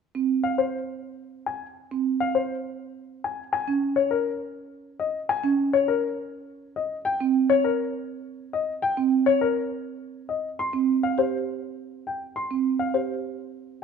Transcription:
0, 0, Header, 1, 3, 480
1, 0, Start_track
1, 0, Time_signature, 3, 2, 24, 8
1, 0, Tempo, 588235
1, 11288, End_track
2, 0, Start_track
2, 0, Title_t, "Grand piano"
2, 0, Program_c, 0, 0
2, 355, Note_on_c, 0, 77, 60
2, 475, Note_on_c, 0, 72, 46
2, 513, Note_off_c, 0, 77, 0
2, 633, Note_off_c, 0, 72, 0
2, 1195, Note_on_c, 0, 80, 47
2, 1353, Note_off_c, 0, 80, 0
2, 1799, Note_on_c, 0, 77, 63
2, 1916, Note_on_c, 0, 72, 48
2, 1954, Note_off_c, 0, 77, 0
2, 2073, Note_off_c, 0, 72, 0
2, 2646, Note_on_c, 0, 80, 51
2, 2797, Note_off_c, 0, 80, 0
2, 2878, Note_on_c, 0, 80, 64
2, 3034, Note_off_c, 0, 80, 0
2, 3232, Note_on_c, 0, 73, 64
2, 3352, Note_on_c, 0, 70, 55
2, 3392, Note_off_c, 0, 73, 0
2, 3512, Note_off_c, 0, 70, 0
2, 4076, Note_on_c, 0, 75, 58
2, 4233, Note_off_c, 0, 75, 0
2, 4318, Note_on_c, 0, 80, 70
2, 4474, Note_off_c, 0, 80, 0
2, 4679, Note_on_c, 0, 73, 72
2, 4799, Note_on_c, 0, 70, 58
2, 4834, Note_off_c, 0, 73, 0
2, 4954, Note_off_c, 0, 70, 0
2, 5517, Note_on_c, 0, 75, 55
2, 5673, Note_off_c, 0, 75, 0
2, 5753, Note_on_c, 0, 79, 73
2, 5912, Note_off_c, 0, 79, 0
2, 6117, Note_on_c, 0, 73, 74
2, 6237, Note_on_c, 0, 70, 58
2, 6273, Note_off_c, 0, 73, 0
2, 6394, Note_off_c, 0, 70, 0
2, 6963, Note_on_c, 0, 75, 59
2, 7116, Note_off_c, 0, 75, 0
2, 7200, Note_on_c, 0, 79, 71
2, 7355, Note_off_c, 0, 79, 0
2, 7558, Note_on_c, 0, 73, 73
2, 7681, Note_on_c, 0, 70, 57
2, 7714, Note_off_c, 0, 73, 0
2, 7835, Note_off_c, 0, 70, 0
2, 8395, Note_on_c, 0, 75, 52
2, 8553, Note_off_c, 0, 75, 0
2, 8644, Note_on_c, 0, 84, 65
2, 8796, Note_off_c, 0, 84, 0
2, 9003, Note_on_c, 0, 77, 63
2, 9127, Note_on_c, 0, 72, 52
2, 9156, Note_off_c, 0, 77, 0
2, 9277, Note_off_c, 0, 72, 0
2, 9848, Note_on_c, 0, 79, 46
2, 9997, Note_off_c, 0, 79, 0
2, 10085, Note_on_c, 0, 84, 59
2, 10236, Note_off_c, 0, 84, 0
2, 10440, Note_on_c, 0, 77, 58
2, 10559, Note_on_c, 0, 72, 44
2, 10595, Note_off_c, 0, 77, 0
2, 10714, Note_off_c, 0, 72, 0
2, 11288, End_track
3, 0, Start_track
3, 0, Title_t, "Marimba"
3, 0, Program_c, 1, 12
3, 122, Note_on_c, 1, 60, 47
3, 275, Note_off_c, 1, 60, 0
3, 1562, Note_on_c, 1, 60, 48
3, 1715, Note_off_c, 1, 60, 0
3, 3000, Note_on_c, 1, 61, 53
3, 3154, Note_off_c, 1, 61, 0
3, 4436, Note_on_c, 1, 61, 59
3, 4593, Note_off_c, 1, 61, 0
3, 5879, Note_on_c, 1, 60, 59
3, 6034, Note_off_c, 1, 60, 0
3, 7322, Note_on_c, 1, 60, 56
3, 7475, Note_off_c, 1, 60, 0
3, 8758, Note_on_c, 1, 60, 53
3, 8914, Note_off_c, 1, 60, 0
3, 9122, Note_on_c, 1, 67, 54
3, 9275, Note_off_c, 1, 67, 0
3, 10206, Note_on_c, 1, 60, 48
3, 10357, Note_off_c, 1, 60, 0
3, 10563, Note_on_c, 1, 67, 44
3, 10716, Note_off_c, 1, 67, 0
3, 11288, End_track
0, 0, End_of_file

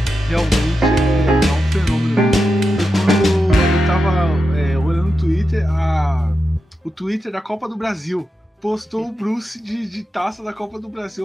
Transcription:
0, 0, Header, 1, 4, 480
1, 0, Start_track
1, 0, Key_signature, -3, "major"
1, 0, Tempo, 451603
1, 71, Time_signature, 4, 2, 24, 8
1, 9175, End_track
2, 0, Start_track
2, 0, Title_t, "Hollow-body jazz guitar"
2, 0, Program_c, 0, 26
2, 873, Note_on_c, 0, 60, 69
2, 874, Note_on_c, 0, 53, 62
2, 882, Note_on_c, 0, 63, 72
2, 886, Note_on_c, 0, 68, 67
2, 1317, Note_off_c, 0, 60, 0
2, 1318, Note_off_c, 0, 53, 0
2, 1322, Note_off_c, 0, 63, 0
2, 1324, Note_off_c, 0, 68, 0
2, 1352, Note_on_c, 0, 53, 65
2, 1361, Note_on_c, 0, 60, 63
2, 1365, Note_on_c, 0, 63, 64
2, 1368, Note_on_c, 0, 68, 72
2, 1499, Note_off_c, 0, 53, 0
2, 1503, Note_off_c, 0, 60, 0
2, 1505, Note_off_c, 0, 63, 0
2, 1507, Note_off_c, 0, 68, 0
2, 2307, Note_on_c, 0, 56, 60
2, 2313, Note_on_c, 0, 62, 62
2, 2319, Note_on_c, 0, 67, 74
2, 2919, Note_off_c, 0, 56, 0
2, 2922, Note_off_c, 0, 62, 0
2, 2925, Note_off_c, 0, 67, 0
2, 3269, Note_on_c, 0, 56, 63
2, 3276, Note_on_c, 0, 62, 61
2, 3282, Note_on_c, 0, 67, 68
2, 3417, Note_off_c, 0, 56, 0
2, 3421, Note_off_c, 0, 62, 0
2, 3423, Note_off_c, 0, 67, 0
2, 3719, Note_on_c, 0, 51, 51
2, 3770, Note_on_c, 0, 55, 62
2, 3806, Note_on_c, 0, 60, 57
2, 3847, Note_on_c, 0, 65, 71
2, 6992, Note_off_c, 0, 51, 0
2, 7043, Note_off_c, 0, 55, 0
2, 7079, Note_off_c, 0, 60, 0
2, 7120, Note_off_c, 0, 65, 0
2, 9175, End_track
3, 0, Start_track
3, 0, Title_t, "Tonewheel organ"
3, 0, Program_c, 1, 16
3, 73, Note_on_c, 1, 32, 79
3, 538, Note_off_c, 1, 32, 0
3, 554, Note_on_c, 1, 34, 74
3, 1018, Note_off_c, 1, 34, 0
3, 1035, Note_on_c, 1, 36, 81
3, 1499, Note_off_c, 1, 36, 0
3, 1511, Note_on_c, 1, 39, 91
3, 1977, Note_off_c, 1, 39, 0
3, 1992, Note_on_c, 1, 46, 78
3, 2457, Note_off_c, 1, 46, 0
3, 2474, Note_on_c, 1, 44, 76
3, 2938, Note_off_c, 1, 44, 0
3, 2957, Note_on_c, 1, 43, 74
3, 3419, Note_off_c, 1, 43, 0
3, 3443, Note_on_c, 1, 41, 86
3, 3740, Note_off_c, 1, 41, 0
3, 3752, Note_on_c, 1, 39, 74
3, 6982, Note_off_c, 1, 39, 0
3, 9175, End_track
4, 0, Start_track
4, 0, Title_t, "Drums"
4, 69, Note_on_c, 9, 51, 54
4, 73, Note_on_c, 9, 36, 20
4, 175, Note_off_c, 9, 51, 0
4, 180, Note_off_c, 9, 36, 0
4, 389, Note_on_c, 9, 38, 31
4, 496, Note_off_c, 9, 38, 0
4, 549, Note_on_c, 9, 44, 63
4, 549, Note_on_c, 9, 51, 65
4, 552, Note_on_c, 9, 38, 62
4, 553, Note_on_c, 9, 36, 25
4, 656, Note_off_c, 9, 44, 0
4, 656, Note_off_c, 9, 51, 0
4, 658, Note_off_c, 9, 38, 0
4, 660, Note_off_c, 9, 36, 0
4, 1033, Note_on_c, 9, 51, 52
4, 1036, Note_on_c, 9, 36, 16
4, 1139, Note_off_c, 9, 51, 0
4, 1142, Note_off_c, 9, 36, 0
4, 1510, Note_on_c, 9, 44, 53
4, 1510, Note_on_c, 9, 51, 63
4, 1512, Note_on_c, 9, 38, 62
4, 1514, Note_on_c, 9, 36, 19
4, 1616, Note_off_c, 9, 44, 0
4, 1616, Note_off_c, 9, 51, 0
4, 1619, Note_off_c, 9, 38, 0
4, 1620, Note_off_c, 9, 36, 0
4, 1825, Note_on_c, 9, 51, 42
4, 1932, Note_off_c, 9, 51, 0
4, 1989, Note_on_c, 9, 51, 50
4, 1994, Note_on_c, 9, 36, 23
4, 2095, Note_off_c, 9, 51, 0
4, 2101, Note_off_c, 9, 36, 0
4, 2477, Note_on_c, 9, 36, 22
4, 2477, Note_on_c, 9, 44, 56
4, 2477, Note_on_c, 9, 51, 56
4, 2479, Note_on_c, 9, 38, 61
4, 2583, Note_off_c, 9, 36, 0
4, 2584, Note_off_c, 9, 44, 0
4, 2584, Note_off_c, 9, 51, 0
4, 2586, Note_off_c, 9, 38, 0
4, 2787, Note_on_c, 9, 51, 45
4, 2893, Note_off_c, 9, 51, 0
4, 2958, Note_on_c, 9, 38, 39
4, 3064, Note_off_c, 9, 38, 0
4, 3124, Note_on_c, 9, 38, 49
4, 3231, Note_off_c, 9, 38, 0
4, 3282, Note_on_c, 9, 38, 76
4, 3389, Note_off_c, 9, 38, 0
4, 3441, Note_on_c, 9, 44, 66
4, 3443, Note_on_c, 9, 38, 52
4, 3547, Note_off_c, 9, 44, 0
4, 3549, Note_off_c, 9, 38, 0
4, 3752, Note_on_c, 9, 36, 49
4, 3758, Note_on_c, 9, 49, 58
4, 3858, Note_off_c, 9, 36, 0
4, 3864, Note_off_c, 9, 49, 0
4, 9175, End_track
0, 0, End_of_file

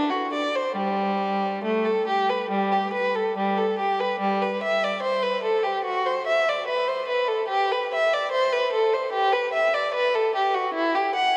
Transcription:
0, 0, Header, 1, 2, 480
1, 0, Start_track
1, 0, Key_signature, 1, "major"
1, 0, Tempo, 877193
1, 415, Time_signature, 4, 2, 24, 8
1, 1375, Tempo, 853485
1, 2335, Tempo, 819672
1, 4735, Tempo, 806452
1, 6547, End_track
2, 0, Start_track
2, 0, Title_t, "Violin"
2, 0, Program_c, 0, 40
2, 56, Note_on_c, 0, 66, 51
2, 175, Note_off_c, 0, 66, 0
2, 180, Note_on_c, 0, 74, 47
2, 295, Note_off_c, 0, 74, 0
2, 303, Note_on_c, 0, 72, 50
2, 418, Note_on_c, 0, 55, 59
2, 420, Note_off_c, 0, 72, 0
2, 888, Note_off_c, 0, 55, 0
2, 898, Note_on_c, 0, 57, 48
2, 1011, Note_on_c, 0, 69, 46
2, 1015, Note_off_c, 0, 57, 0
2, 1134, Note_off_c, 0, 69, 0
2, 1134, Note_on_c, 0, 67, 47
2, 1252, Note_off_c, 0, 67, 0
2, 1255, Note_on_c, 0, 71, 42
2, 1369, Note_on_c, 0, 55, 50
2, 1374, Note_off_c, 0, 71, 0
2, 1490, Note_off_c, 0, 55, 0
2, 1492, Note_on_c, 0, 67, 43
2, 1610, Note_on_c, 0, 71, 49
2, 1614, Note_off_c, 0, 67, 0
2, 1730, Note_off_c, 0, 71, 0
2, 1733, Note_on_c, 0, 69, 45
2, 1854, Note_off_c, 0, 69, 0
2, 1859, Note_on_c, 0, 55, 50
2, 1974, Note_on_c, 0, 69, 43
2, 1975, Note_off_c, 0, 55, 0
2, 2091, Note_on_c, 0, 67, 40
2, 2096, Note_off_c, 0, 69, 0
2, 2212, Note_off_c, 0, 67, 0
2, 2212, Note_on_c, 0, 71, 46
2, 2324, Note_on_c, 0, 55, 58
2, 2331, Note_off_c, 0, 71, 0
2, 2446, Note_off_c, 0, 55, 0
2, 2453, Note_on_c, 0, 71, 42
2, 2572, Note_off_c, 0, 71, 0
2, 2574, Note_on_c, 0, 76, 49
2, 2690, Note_off_c, 0, 76, 0
2, 2698, Note_on_c, 0, 74, 48
2, 2806, Note_on_c, 0, 72, 51
2, 2814, Note_off_c, 0, 74, 0
2, 2926, Note_off_c, 0, 72, 0
2, 2928, Note_on_c, 0, 71, 48
2, 3043, Note_on_c, 0, 69, 45
2, 3049, Note_off_c, 0, 71, 0
2, 3161, Note_on_c, 0, 67, 44
2, 3164, Note_off_c, 0, 69, 0
2, 3286, Note_off_c, 0, 67, 0
2, 3286, Note_on_c, 0, 66, 55
2, 3406, Note_off_c, 0, 66, 0
2, 3411, Note_on_c, 0, 72, 49
2, 3531, Note_off_c, 0, 72, 0
2, 3534, Note_on_c, 0, 76, 52
2, 3649, Note_off_c, 0, 76, 0
2, 3662, Note_on_c, 0, 74, 48
2, 3772, Note_on_c, 0, 71, 49
2, 3774, Note_off_c, 0, 74, 0
2, 3886, Note_off_c, 0, 71, 0
2, 3893, Note_on_c, 0, 72, 45
2, 4008, Note_on_c, 0, 71, 43
2, 4010, Note_off_c, 0, 72, 0
2, 4126, Note_on_c, 0, 69, 45
2, 4127, Note_off_c, 0, 71, 0
2, 4244, Note_on_c, 0, 67, 61
2, 4251, Note_off_c, 0, 69, 0
2, 4369, Note_off_c, 0, 67, 0
2, 4383, Note_on_c, 0, 71, 50
2, 4501, Note_off_c, 0, 71, 0
2, 4516, Note_on_c, 0, 76, 50
2, 4624, Note_off_c, 0, 76, 0
2, 4627, Note_on_c, 0, 74, 51
2, 4732, Note_on_c, 0, 72, 55
2, 4741, Note_off_c, 0, 74, 0
2, 4852, Note_off_c, 0, 72, 0
2, 4859, Note_on_c, 0, 71, 49
2, 4977, Note_off_c, 0, 71, 0
2, 4977, Note_on_c, 0, 69, 48
2, 5094, Note_off_c, 0, 69, 0
2, 5102, Note_on_c, 0, 72, 44
2, 5213, Note_on_c, 0, 67, 55
2, 5218, Note_off_c, 0, 72, 0
2, 5331, Note_off_c, 0, 67, 0
2, 5336, Note_on_c, 0, 71, 50
2, 5455, Note_off_c, 0, 71, 0
2, 5455, Note_on_c, 0, 76, 49
2, 5572, Note_off_c, 0, 76, 0
2, 5581, Note_on_c, 0, 74, 50
2, 5698, Note_off_c, 0, 74, 0
2, 5702, Note_on_c, 0, 71, 55
2, 5815, Note_off_c, 0, 71, 0
2, 5825, Note_on_c, 0, 69, 51
2, 5939, Note_off_c, 0, 69, 0
2, 5943, Note_on_c, 0, 67, 49
2, 6056, Note_off_c, 0, 67, 0
2, 6060, Note_on_c, 0, 66, 46
2, 6175, Note_on_c, 0, 64, 63
2, 6177, Note_off_c, 0, 66, 0
2, 6292, Note_off_c, 0, 64, 0
2, 6301, Note_on_c, 0, 67, 52
2, 6418, Note_off_c, 0, 67, 0
2, 6421, Note_on_c, 0, 78, 58
2, 6536, Note_off_c, 0, 78, 0
2, 6547, End_track
0, 0, End_of_file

